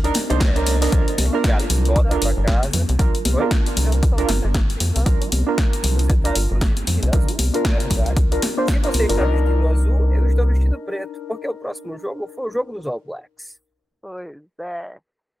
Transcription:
Already playing: C2
0.04 D4 D#4 A#4, closed hi-hat
0.14 snare, closed hi-hat, open hi-hat, high conga
0.30 C2 D4 D#4 C5, closed hi-hat, high bongo
0.40 kick, snare, closed hi-hat
0.56 D4 D#4 A#4, closed hi-hat, high bongo
0.66 closed hi-hat, open hi-hat, high conga
0.81 D4 D#4 A#4, snare, open hi-hat
0.92 C2 D4 F4 A#4, kick, closed hi-hat, low conga
1.08 closed hi-hat
1.18 C2, open hi-hat, high conga
1.33 D4 F4 A#4
1.44 kick, snare, closed hi-hat
1.60 closed hi-hat
1.70 C2, open hi-hat, low conga
1.85 closed hi-hat
1.96 kick, closed hi-hat
2.11 D4 F4 A#4, closed hi-hat
2.22 G1, open hi-hat
2.37 G1
2.48 kick, snare, closed hi-hat
2.63 closed hi-hat, high conga
2.73 F2, open hi-hat, low conga
2.89 C2, closed hi-hat
2.99 C2 D4 F4 A#4, kick, closed hi-hat, low conga
3.15 closed hi-hat
3.25 C2, open hi-hat, high conga
3.40 D4 F4 A#4
3.51 kick, snare, closed hi-hat
3.66 closed hi-hat
3.76 C2, open hi-hat, low conga
3.92 closed hi-hat
4.03 kick, closed hi-hat
4.18 D4 F4 A#4, closed hi-hat
4.29 G1, snare, open hi-hat, high conga
4.44 G1
4.54 kick, snare, closed hi-hat
4.70 closed hi-hat
4.80 F2, open hi-hat, high conga
4.96 C2, open hi-hat
5.06 C2 D4 F4 A#4, kick, closed hi-hat, low conga
5.22 closed hi-hat
5.32 C2, open hi-hat, high conga
5.47 D4 F4 A#4
5.58 kick, snare, closed hi-hat
5.73 closed hi-hat
5.83 C2, open hi-hat, low conga
5.99 closed hi-hat
6.10 kick, closed hi-hat
6.25 D4 F4 A#4, closed hi-hat
6.35 G1, open hi-hat
6.51 G1
6.61 kick, snare, closed hi-hat
6.77 closed hi-hat, high conga
6.87 F2, open hi-hat, low conga
7.03 C2, closed hi-hat
7.13 C2 D4 F4 A#4, kick, closed hi-hat, low conga
7.28 closed hi-hat
7.39 C2, open hi-hat, high conga
7.53 D4 F4 A#4, closed hi-hat
7.65 kick, snare, closed hi-hat
7.80 closed hi-hat
7.90 C2, kick, open hi-hat, low conga
8.06 closed hi-hat
8.17 kick, closed hi-hat
8.31 D4 F4 A#4, closed hi-hat
8.42 snare, open hi-hat, high conga
8.57 D4 F4 C5
8.68 kick, snare, closed hi-hat
8.83 D4 F4 A#4, closed hi-hat
8.94 C2, open hi-hat, high conga
9.09 G1 D4 F4 A#4, open hi-hat
9.19 C2 D4 D#4 A#4

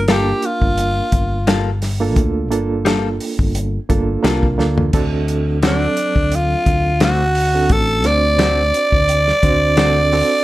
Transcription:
Already playing: G1
0.08 G3 A#3 D4 F4 G4 A4 A#4, snare, closed hi-hat
0.42 F4, closed hi-hat
0.61 G1, kick
0.78 closed hi-hat
1.12 G1, kick, closed hi-hat
1.47 G3 A#3 F4 A4, snare, closed hi-hat
1.82 snare, open hi-hat
2.00 A#3 D4 F4 A4
2.16 D2, kick, closed hi-hat
2.50 G1 A#3 D4 F4 A4, closed hi-hat
2.85 G3 A#3 F4 A4, snare, closed hi-hat
3.20 open hi-hat
3.39 G1, kick
3.55 closed hi-hat
3.89 G1 A#3 D4 F4 A4, kick, closed hi-hat
4.23 C2 G3 A#3 D4 F4 A4 A#4, snare, closed hi-hat
4.43 kick
4.58 D2 A#3 D4 F4 A4, snare
4.78 floor tom
4.93 D2 C4 D4 F#4 A4, kick, closed hi-hat, crash
5.28 closed hi-hat
5.63 D3 F#3 A3 C4 D4 F#4 A4, snare, closed hi-hat
5.97 closed hi-hat
6.16 D2, kick
6.32 F4, closed hi-hat
6.66 D2, kick, closed hi-hat
7.00 D3 A3 C4 F#4, snare, closed hi-hat
7.35 open hi-hat
7.54 C4 D4 F#4 A4
7.69 A1 A4, kick, closed hi-hat
8.04 D2 C4 D4 F#4 C5 D5, snare, closed hi-hat
8.38 D3 A3 C4 F#4, snare, closed hi-hat
8.74 closed hi-hat
8.92 D2, kick
9.09 closed hi-hat
9.28 snare
9.43 D2 C4 D4 F#4 C5, kick, closed hi-hat
9.77 D3 A3 C4 D4 F#4 A4, snare, closed hi-hat
10.12 C4 D4 F#4 A4, open hi-hat

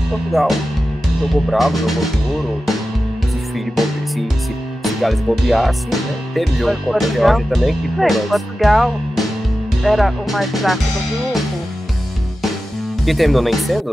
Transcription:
Already playing: E2
0.49 D2, snare, crash
0.77 kick
1.04 E2, kick, crash
1.32 kick
1.59 E2, snare
1.73 snare
1.87 snare
2.01 snare
2.13 D2, kick, crash
2.67 A2, snare, crash
2.95 kick
3.22 B2, kick, crash
3.77 D3, snare, crash
4.30 C3, kick, crash
4.84 A2, snare, crash
5.11 kick
5.38 B2, kick, crash
5.65 kick
5.92 C3, snare, crash
6.47 G1, kick, crash
7.00 D2, snare, crash
7.28 kick
7.55 E2, kick, crash
8.08 G2, snare, crash
8.63 D2, kick, crash
9.17 A2, snare, crash
9.45 kick
9.72 B2, kick, crash
9.99 kick
10.26 C3, snare
10.40 snare
10.54 snare
10.67 snare
10.80 D2, kick, crash
11.35 D2, snare, open hi-hat
11.62 F#2
11.89 F#2, kick, open hi-hat
12.16 kick
12.43 G2, snare, open hi-hat
12.72 A2
12.98 D2, kick, open hi-hat
13.26 kick
13.52 D2, snare, open hi-hat

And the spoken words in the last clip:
Portugal jogou bravo, jogou duro. Se, se, se, se Gales bobeasse, né? Teve jogo Portugal, contra a Geórgia também, que mais... Portugal era o mais fraco do grupo, que terminou nem sendo,